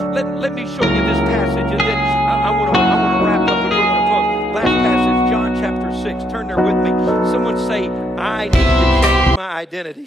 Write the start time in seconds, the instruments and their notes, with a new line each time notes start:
Already playing: grand piano D2 D3 F#3 A3 D4 F#4 A4
0.81 grand piano C#2 C#3 F#3 A#3 C#4 E4, clean electric guitar A#4
1.80 clean electric guitar G#4
2.72 grand piano F#3 A#3 C#4 E4, clean electric guitar F#4
3.19 grand piano F#3 A#3 C#4 D#4
3.48 clean electric guitar A#4
3.71 clean electric guitar G#4
4.63 grand piano B1 B2 F#3 B3 D#4 F#4, clean electric guitar F#4
6.57 grand piano F#3 B3 D#4 F#4
7.06 grand piano F#3 B3 D#4 A4
8.53 fretless electric bass C2, grand piano C3 B3 C4 E4 G4, clean electric guitar E4, string section G4 E5 C6, kick, crash
9.02 clean electric guitar G4, closed hi-hat
9.26 fretless electric bass C2